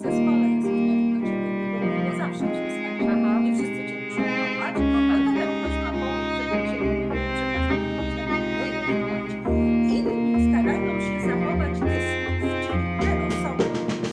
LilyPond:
<<
  \new Staff \with { instrumentName = "Felt piano" } { \time 4/4 \key ees \mixolydian \tempo 4 = 102 <g bes ees' f'>4 <g bes ees' g'>4 <g bes ees' f'>4 <g bes ees' f'>4 | <aes c' ees' f'>4 <aes c' ees' g'>4 <aes c' ees' g'>4 <aes c' ees' aes'>4 | <aes des' ees' aes'>4 <aes des' ees' g'>4 <aes des' ees' f'>4 <aes des' ees' aes'>8 <aes c' ees' g'>8~ | <aes c' ees' g'>4 <aes c' ees' g'>4 <aes c' ees' f'>4 <aes c' ees' g'>4 |
<bes ees' f' g'>4 <bes ees' f' bes'>4 <bes ees' f' g'>4 <bes ees' f' g'>4 | <c' ees' f' aes'>4 <c' ees' f' aes'>4 <bes ees' f' g'>4 <bes ees' f' bes'>4 | }
  \new Staff \with { instrumentName = "Felt piano" } { \clef bass \time 4/4 \key ees \mixolydian ees4. r2 r8 | r1 | des4. r2 c8~ | c4 r2. |
ees4. r2 r8 | r2 ees4. r8 | }
  \new Staff \with { instrumentName = "Cello" } { \time 4/4 \key ees \mixolydian bes4 bes4 g4 f8. r16 | aes4 bes4 aes4 c'8. r16 | des'4 ees'4 ees'4 aes8. r16 | c'4 ees'4 ees'4 aes8. r16 |
bes4 bes4 g4 f8. r16 | c'4 c'8 f2 r8 | }
  \new Staff \with { instrumentName = "FM bass" } { \clef bass \time 4/4 \key ees \mixolydian r1 | r1 | des,8. aes,,8. des,2 c,8 | c,8. ees,8. c,2~ c,8 |
ees,8. bes,,8. ees,2 ees,8 | f,8. f,8. f,8 ees,4 r4 | }
  \new DrumStaff \with { instrumentName = "Drums" } \drummode { \time 4/4 r4 r4 r4 r4 | r4 r4 r4 r4 | r4 r4 r4 r4 | r4 r4 r4 r4 |
r4 r4 r4 r4 | r4 r4 sn8 sn8 sn16 sn16 sn16 sn16 | }
>>